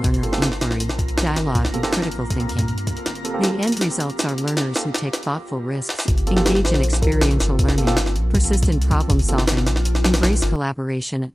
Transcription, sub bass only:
\new Staff \with { instrumentName = "Sub bass" } { \clef bass \time 4/4 \key g \minor \tempo 4 = 159 g,,4. bes,,4. bes,,8 g,,8~ | g,,4. bes,,4 g,4~ g,16 r16 | g,,4. bes,,4. bes,,8 g,,8~ | g,,4. bes,,8 r2 |
g,,4. bes,,4. bes,,8 g,,8~ | g,,4. bes,,4~ bes,,16 c,4 r16 | g,,4. bes,,4. bes,,8 g,,8 | }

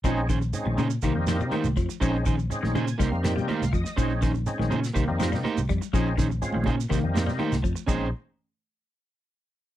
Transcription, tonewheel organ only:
\new Staff \with { instrumentName = "Tonewheel organ" } { \time 4/4 \key bes \dorian \tempo 4 = 123 << { r1 | r4. aes''8 f''8 g''8 f''8 ees''8 | r1 | r1 |
r1 | } \\ { <aes c' des' ees'>8 r8 <aes c' des' ees'>8 r8. <g bes c' ees'>8. r4 | <aes c' des' ees'>8 r8 <aes c' des' ees'>8 r8. <g bes c' ees'>8. r4 | <aes c' des' ees'>8 r8 <aes c' des' ees'>8 r8. <g bes c' ees'>8. r4 | <aes c' des' ees'>8 r8 <aes c' des' f'>8 r8. <g bes c' ees'>8. r4 |
<aes c' des' ees'>8 r2. r8 | } >> }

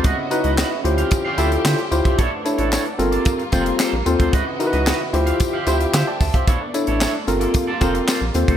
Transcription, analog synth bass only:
\new Staff \with { instrumentName = "Analog synth bass" } { \clef bass \time 4/4 \key d \lydian \tempo 4 = 112 cis,16 r8 cis,8 r16 d,8 r8 d,8 d16 r16 d,16 c,16 | b,,16 r8 a,,8 r16 g,,8 r8 f,,8 r16 bes,,16 dis,16 d,16 | cis,16 r8 cis,8 r16 d,8 r8 d,8 d16 r16 d,16 c,16 | b,,16 r8 a,,8 r16 g,,8 r8 f,,8 r16 bes,,16 dis,16 d,16 | }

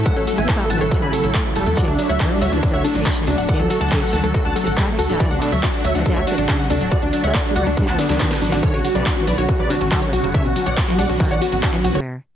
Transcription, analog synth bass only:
\new Staff \with { instrumentName = "Analog synth bass" } { \clef bass \time 4/4 \key d \lydian \tempo 4 = 140 r16 a,,16 r16 a,,16 r8 a,,16 a,,16 r16 a,,16 r16 a,,16 r8 fis,,16 e,16 | r16 d,16 r16 d,16 r8 d,16 d,16 r16 d,16 r16 a,,16 r8 d,16 d,,16 | r16 d,16 r16 d,16 r8 d,16 d,16 r16 d,16 r16 a,,16 r8 d,16 d,,16 | r16 d,16 r16 d,16 r8 d,16 d,16 r16 d,16 r16 a,,16 r8 d,16 d,,16 |
r16 d,16 r16 d,16 r8 d,16 d,16 r16 d,16 r16 d,16 r8 a,,16 a,,16 | r16 b,,16 r16 b,,16 r8 b,,16 b,,16 r16 b,,16 r16 a,,16 r8 b,,16 fis,,16 | r16 b,,16 r16 b,,16 r8 b,,16 b,,16 r16 b,,16 r16 a,,16 r8 b,,16 fis,,16 | }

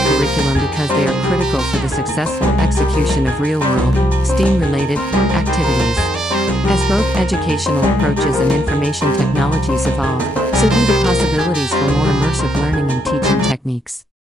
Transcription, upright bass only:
\new Staff \with { instrumentName = "Upright bass" } { \clef bass \time 4/4 \key f \dorian \tempo 4 = 178 c,4. f,4. c,4~ | c,4. f,4 d,8 c,4~ | c,4. f,4. c,4~ | c,4. f,4 d,8 c,4~ |
c,4. f,4. c,4~ | c,4. f,4. c,4~ | c,4. f,4. c,4~ | c,4. f,4 d,8 c,4~ |
c,4. f,4. c,4~ | c,4. f,4 d,8 c,4 | }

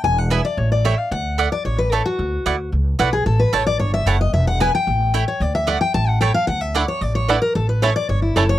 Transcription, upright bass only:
\new Staff \with { instrumentName = "Upright bass" } { \clef bass \time 4/4 \key a \mixolydian \tempo 4 = 224 e,,2 a,,2 | d,2 a,,2 | d,4 d,4 cis,4 b,,4 | a,,4 a,,4 g,,4 fis,,4 |
e,,2 a,,2 | d,2 a,,2 | d,2 a,,2 | a,,2 g,,4 fis,,4 | }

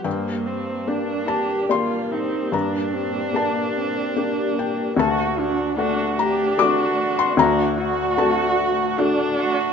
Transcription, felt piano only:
\new Staff \with { instrumentName = "Felt piano" } { \time 3/4 \key g \minor \tempo 4 = 74 << { g''4. a''8 c'''4 | bes''4 a''4 r8 g''8 | a''4. bes''8 d'''8. c'''16 | bes''4 a''4 r4 | } \\ { g,4 <bes d' g'>4 <bes g' d''>4 | g,4 <bes d' g'>4 <bes d' g'>4 | d,4 <a d' fis''>4 <a d' fis'>4 | d,4 <a d' fis'>4 <a d' fis'>4 | } >> }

